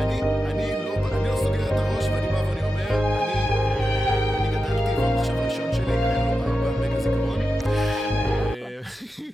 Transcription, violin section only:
Already playing: D#5
0.53 D#5
0.98 C5
1.42 C#5
1.72 D#5
2.61 D#5
2.91 G#5
3.80 G5
4.69 F5
5.29 D#5
5.73 C#5
5.88 F5
6.33 C5
6.48 C#5
7.37 D#5
7.66 G#5

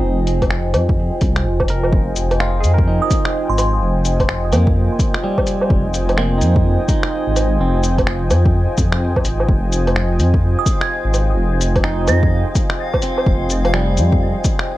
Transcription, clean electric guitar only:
Already playing: C4 D#4 G#4
1.70 A#4
2.40 F4
2.60 G#4
2.74 A#4
2.88 D#4
4.53 A#3
5.24 G3
6.18 A#3 C4
6.38 D#4
6.89 D#4
7.61 C4
11.84 D#4
13.03 C4
13.74 G3

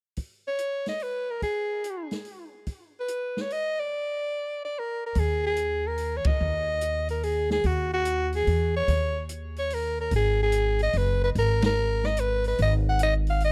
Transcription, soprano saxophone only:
0.48 C#5
0.89 D#5
1.03 B4
1.31 A#4
1.43 G#4
3.00 B4
3.41 C#5
3.53 D#5
3.80 D5
4.65 D5
4.79 A#4
5.06 A#4
5.19 G#4
5.46 G#4
5.87 A#4
6.17 C#5
6.27 D#5
7.11 A#4
7.24 G#4
7.52 G#4
7.66 F#4
7.94 F#4
8.35 G#4
8.76 C#5
9.59 C#5
9.74 A#4
10.01 A#4
10.16 G#4
10.43 G#4
10.83 D#5
10.97 B4
11.24 B4
11.39 A#4
11.66 A#4
12.06 D#5
12.20 B4
12.48 B4
12.62 D#5
12.89 F#5
13.03 D#5
13.30 F5
13.44 D#5

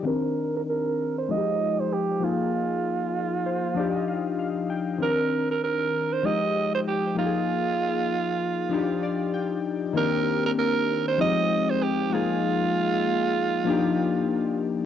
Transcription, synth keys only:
0.03 D#3 C4 D4
0.08 A#4
1.28 F3 G#3 D#4 F#4
1.37 G4
2.20 F3 A#3 D#4
2.25 G#4
3.46 C5
3.75 F3 D4 D#4 D5
3.80 G4
3.95 D#5
4.08 F5
4.39 F5
4.70 G5
4.98 D#3 C4 D4
5.03 A#4
6.23 F3 G#3 D#4 G4
7.15 F3 A#3 D#4
7.20 G4
7.26 G#4
8.69 F3 D4 D#4
8.74 G4
9.03 D5
9.34 G5
9.93 D#3 A#3 C4 D4
9.98 G4
11.18 F3 G3 C4 D#4 G4
11.25 G#3
12.10 F3 G#3 A#3 D#4
12.15 G#4
13.64 F3 A#3 D4 D#4
13.69 G4

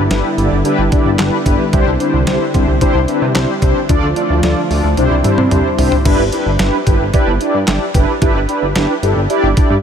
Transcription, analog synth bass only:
0.11 G1
0.38 G1
0.52 G1
0.79 G1
1.06 G2
1.19 G1
1.46 G1
1.73 C2
1.87 C2
2.14 C2
2.27 C2
2.54 C2
2.68 C2
2.95 C2
3.22 C3
3.35 C2
3.62 C2
3.89 D2
4.03 D2
4.30 D2
4.43 D2
4.70 D2
4.84 D2
4.97 C2
5.11 C2
5.38 C3
5.51 C2
5.78 C2
6.05 G1
6.19 G1
6.46 G1
6.60 G1
6.87 G1
7.00 G1
7.27 G1
7.54 G2
7.68 G1
7.94 G1
8.22 G1
8.35 G1
8.62 G1
8.76 G1
9.03 G1
9.16 G1
9.43 G1
9.70 G2

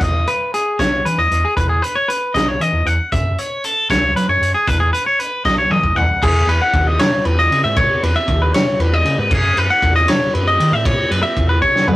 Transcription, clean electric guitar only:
0.02 D#5
0.28 B4
0.54 G#4
0.79 C#5
1.05 B4
1.19 D#5
1.45 G#4
1.57 B4
1.69 G#4
1.82 B4
1.95 C#5
2.08 B4
2.34 D#5
2.48 C#5
2.61 D#5
2.87 F#5
3.12 E5
3.39 C#5
3.65 A4
3.90 C#5
4.16 B4
4.29 C#5
4.54 G#4
4.68 B4
4.80 G#4
4.93 B4
5.06 C#5
5.19 B4
5.45 D#5
5.58 C#5
5.71 D#5
5.96 F#5
6.23 G#4
6.49 B4
6.62 F#5
6.87 D#5
7.00 C#5
7.25 B4
7.39 D#5
7.64 E5
7.77 C#5
8.03 B4
8.16 E5
8.42 B4
8.55 C#5
8.80 B4
8.94 D#5
9.19 B4
9.33 G#4
9.58 B4
9.70 F#5
9.96 D#5
10.08 C#5
10.34 B4
10.48 D#5
10.73 E5
10.86 C#5
11.11 B4
11.23 E5
11.49 B4
11.62 C#5
11.87 B4

